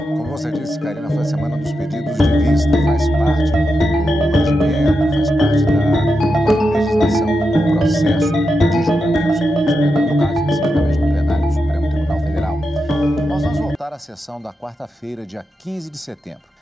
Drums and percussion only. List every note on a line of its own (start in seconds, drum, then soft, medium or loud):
0.26 kendang slap soft
0.26 kendang low soft
0.55 kendang slap soft
0.55 kendang high soft
0.84 kendang slap soft
0.84 kendang high soft
0.98 kendang slap soft
1.12 kendang slap soft
1.12 kendang high soft
1.39 kendang slap soft
1.39 kendang low soft
1.66 kendang slap soft
1.66 kendang low soft
1.80 kendang low soft
1.93 kendang high soft
2.06 kendang high soft
2.20 kendang high medium
2.20 kendang low medium
2.73 kendang slap soft
2.73 kendang high medium
2.73 kendang low medium
3.13 kendang slap soft
3.40 kendang slap soft
3.54 kendang low medium
3.68 kendang slap soft
3.81 kendang high medium
3.81 kendang low medium
3.95 kendang slap soft
4.35 kendang high medium
4.35 kendang low medium
4.61 kendang high medium
4.88 kendang slap soft
4.88 kendang low medium
5.28 kendang slap soft
5.56 kendang slap soft
5.69 kendang high medium
5.69 kendang low medium
5.96 kendang low medium
6.10 kendang slap soft
6.23 kendang high medium
6.50 kendang high medium
6.50 kendang low medium
7.03 kendang slap soft
7.03 kendang high medium
7.03 kendang low medium
7.43 kendang slap soft
7.69 kendang slap soft
7.82 kendang low medium
7.95 kendang slap soft
8.09 kendang high medium
8.09 kendang low medium
8.21 kendang slap soft
8.61 kendang high medium
8.61 kendang low loud
8.87 kendang slap soft
8.87 kendang high medium
9.16 kendang slap soft
9.16 kendang low medium
9.42 kendang slap soft
9.56 kendang slap soft
9.83 kendang slap soft
9.96 kendang slap soft
9.96 kendang high medium
10.10 kendang slap soft
10.24 kendang low soft
10.37 kendang low soft
10.52 kendang high soft
10.64 kendang high medium
10.77 kendang high soft
10.77 kendang low soft
11.30 kendang slap soft
11.30 kendang high soft
11.30 kendang low soft
11.96 kendang slap soft
12.10 kendang low soft
12.24 kendang slap soft
12.38 kendang high soft
12.38 kendang low soft
12.51 kendang slap soft
12.91 kendang high soft
12.91 kendang low medium
13.18 kendang high soft
13.45 kendang slap soft
13.45 kendang low soft